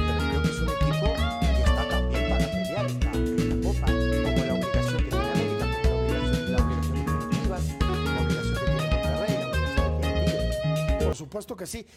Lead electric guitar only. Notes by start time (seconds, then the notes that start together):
Already playing: G#4
0.20 A#4
0.68 C#5
0.91 D#5
1.15 F5
1.65 D5
1.90 D5
2.15 E5
3.88 C#5
4.26 E5
4.63 C#5
4.88 B4
5.13 G#4
5.62 A4
6.12 B4
7.81 G#4
7.89 F#4
7.94 G#4
8.07 A#4
8.56 C#5
8.80 D#5
9.54 C5
9.77 C#5
10.03 D#5